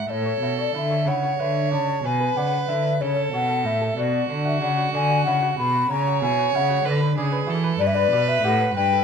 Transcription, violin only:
0.10 A4
1.07 C#5
2.06 B4
3.02 A4
3.98 F#4
5.90 C#5
6.85 B4
7.18 G#4
7.50 A4
7.81 B4
8.76 B4

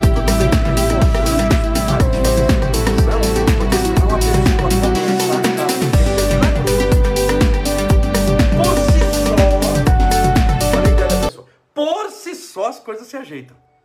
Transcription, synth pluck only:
0.03 G4
0.16 E4
0.28 G3
0.41 G4
0.52 E4
0.65 G3
0.77 G4
0.90 E4
1.02 G3
1.15 G4
1.26 E4
1.39 G3
1.51 G4
1.64 E4
1.75 G3
1.88 G4
2.00 E4
2.13 G3
2.25 G4
2.38 E4
2.49 G3
2.62 G4
2.74 E4
2.87 G3
2.98 G4
3.11 E4
3.23 G3
3.36 G4
3.48 E4
3.60 G3
3.72 G4
3.85 E4
3.97 G3
4.10 G4
4.21 E4
4.34 G3
4.46 G4
4.59 E4
4.71 G3
4.83 G4
4.95 E4
5.08 G3
5.20 A4
5.33 G3
5.44 G3
5.57 E4
5.69 C4
5.82 A3
5.93 G3
6.06 G4
6.18 D4
6.31 G3
6.43 G4
6.56 D4
6.67 G3
6.80 G4
6.92 D4
7.05 G3
7.16 G4
7.29 D4
7.41 G3
7.54 G4
7.65 D4
7.78 G3
7.90 G4
8.03 D4
8.15 G3
8.28 G4
8.39 D4
8.52 G3
8.64 G4
8.77 D4
8.88 G3
9.01 G4
9.13 D4
9.26 G3
9.38 G4
9.51 D4
9.62 G3
9.75 G4
9.87 F#4
10.00 F#3
10.11 A4
10.24 F#4
10.36 F#3
10.49 A4
10.61 F#4
10.73 F#3
10.85 A4
10.98 F#4
11.10 F#3
11.23 A4

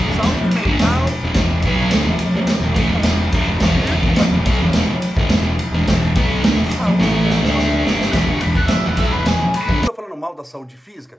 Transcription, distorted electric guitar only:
0.08 E2 B2
0.22 E2 B2
0.37 muted distorted electric guitar stroke
0.67 G2 D3
0.81 E2 B2
1.24 E2 B2
1.37 E2 B2
1.65 B2 F#3 B3
1.91 D3 A3
2.05 E2 B2
2.20 muted distorted electric guitar stroke
2.36 muted distorted electric guitar stroke
2.48 muted distorted electric guitar stroke
2.63 E2 B2
2.74 A2 E3
2.89 E2 B2
3.05 E2 B2
3.34 E2 B2
3.49 E2 B2
3.62 E2 B2
3.77 G2 D3
3.91 E2 B2
4.05 E2 B2
4.21 muted distorted electric guitar stroke
4.34 E2 B2
4.47 B2 F#3
4.62 E2 B2
4.78 E2 B2
4.92 muted distorted electric guitar stroke
5.18 G2 D3
5.31 E2 B2
5.74 E2 B2
5.89 E2 B2
6.16 B2 F#3 B3
6.44 D3 A3
6.57 E2 B2
6.71 muted distorted electric guitar stroke
6.85 muted distorted electric guitar stroke
6.99 A2 E3 A3
7.42 D3 A3 D4
7.84 G2 D3 G3
8.11 E2 B2
8.26 G2 D3
8.42 E2 B2
8.56 E2 B2
8.70 muted distorted electric guitar stroke
8.85 E2 B2
8.98 B2 F#3
9.14 E2 B2
9.27 E2 B2
9.42 muted distorted electric guitar stroke
9.70 G2 D3
9.83 E2 B2

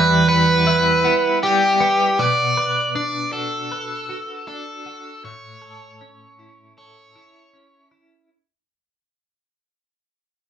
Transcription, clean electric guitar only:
Already playing: E2 G3 E4
0.29 B3
0.67 E4
1.04 B3
1.43 G3
1.81 B3
2.19 B2
2.57 B4
2.95 D4
3.33 F#4
3.72 B4
4.09 F#4
4.47 D4
4.86 F#4
5.24 A2
5.62 A4
6.01 C#4
6.39 E4
6.78 A4
7.16 E4
7.54 C#4
7.91 E4

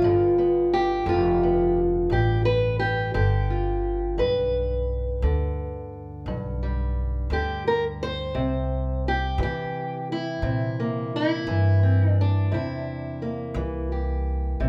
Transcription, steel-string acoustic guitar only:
Already playing: F4
0.04 G2 D3 B3
0.38 B3
0.73 G4
1.06 D3 F4
1.43 B3
2.11 G2 G4
2.45 B4
2.79 G4
3.14 D3 G4
3.50 F4
4.18 G2 B4
5.23 D3
6.28 G2
6.63 G3
7.32 D3 G4
7.68 A#4
8.03 C5
8.35 C3
9.08 G4
9.39 E3 G4
10.12 E4
10.43 C3
10.80 A#3
11.16 E4
11.47 E3
11.83 C4
12.12 D4
12.21 D4
12.52 C3 E4
13.22 A#3
13.56 E3
13.92 G4
14.60 C3

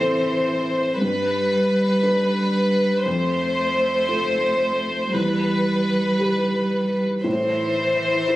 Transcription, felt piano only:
Already playing: A2 C4
0.00 A4
1.02 G2
2.03 D4 B4
3.05 F2
4.08 F4 A4
5.13 E2
6.19 G4 B4
7.24 A2
8.28 E4 C5

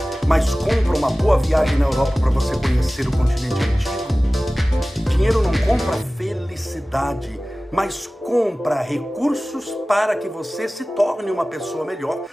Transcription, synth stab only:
0.00 F4 G4 B4 D5
0.47 F4 A4 C5 D5
0.84 F4 A4 C5 D5
1.19 G4 B4 C5 G5
1.57 G4 B4 C5 E5
1.92 G4 B4 C5 E5
2.40 F4 A4 C5 D5
2.78 F4 A4 C5 D5
3.13 F4 G4 B4 E5
3.51 F4 G4 B4 D5
3.85 F4 G4 B4 D5
4.34 F4 A4 C5 D5
4.72 F4 A4 C5 D5
5.06 G4 B4 C5 G5
5.44 G4 A4 B4 D5
5.79 G4 A4 B4 D5
6.27 F4 A4 C5 D5
6.65 F4 A4 C5 D5
7.00 F4 G4 B4 E5
7.38 F4 G4 B4 D5
7.73 F4 G4 B4 D5
8.21 F4 A4 C5 D5
8.59 F4 A4 C5 D5
8.94 E4 G4 B4 C5
9.31 E4 G4 B4 C5
9.66 E4 G4 B4 C5
10.15 F4 A4 C5 D5
10.52 F4 A4 C5 D5
10.87 F4 G4 B4 E5
11.25 F4 G4 B4 D5
11.60 F4 G4 B4 D5
12.08 F4 A4 C5 D5

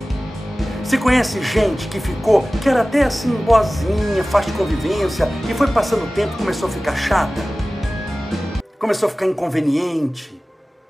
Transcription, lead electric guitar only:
4.01 G#5
4.24 F5
4.48 D#5
4.94 D#5
5.42 F5
5.84 D#5
5.90 F5
7.84 G#5
8.07 F5
8.31 G5

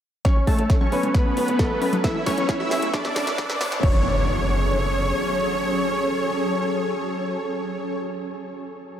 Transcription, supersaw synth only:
0.25 C#4 C#5
0.47 A3 A4
0.81 C#4 C#5
1.15 B3 B4
2.04 E4 E5
2.27 C#4 C#5
2.60 E4 E5
2.94 D4 D5
3.83 C#5

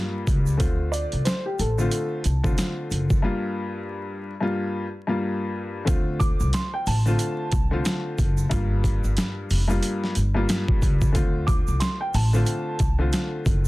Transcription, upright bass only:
0.27 C#2
0.60 D2
1.13 C2
1.59 A1
2.25 C2
2.91 F#1
5.88 D2
6.40 C2
6.87 A1
7.53 C2
8.19 F#1
8.51 G1
9.04 G1
9.51 F1
10.17 G1
10.82 C#2
11.15 D2
11.68 C2
12.14 A1
12.80 C2
13.46 F#1

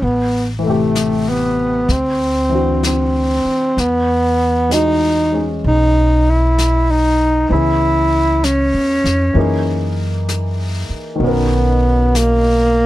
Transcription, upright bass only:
0.02 A1
1.88 D2
3.45 muted upright bass stroke
3.77 E2
5.64 B1
7.50 C#2
8.74 E2
9.04 F2
9.35 F#2
10.89 muted upright bass stroke
11.20 B1

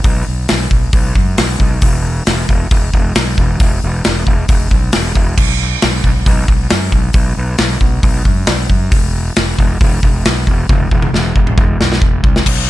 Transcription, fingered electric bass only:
0.04 B1
0.28 B1
0.51 B1
0.71 B1
0.93 B1
1.16 F#2
1.38 B1
1.60 B1
1.82 E1
2.27 E1
2.49 E1
2.71 E1
2.94 E1
3.16 B1
3.38 E1
3.60 E1
3.84 E1
4.06 E1
4.27 E1
4.49 E1
4.71 B1
4.96 E1
5.16 E1
5.38 B1
5.84 B1
6.05 B1
6.27 B1
6.48 B1
6.71 F#2
6.93 B1
7.14 B1
7.37 B1
7.59 B1
7.81 B1
8.03 B1
8.26 F#2
8.48 B1
8.70 F#2
8.92 E1
9.37 E1
9.59 E1
9.81 E1
10.03 E1
10.26 B1
10.47 E1
10.69 E1
10.91 E1
11.13 E1
11.36 E1
11.58 E1
11.80 B1
12.01 E1
12.24 C2
12.47 B1

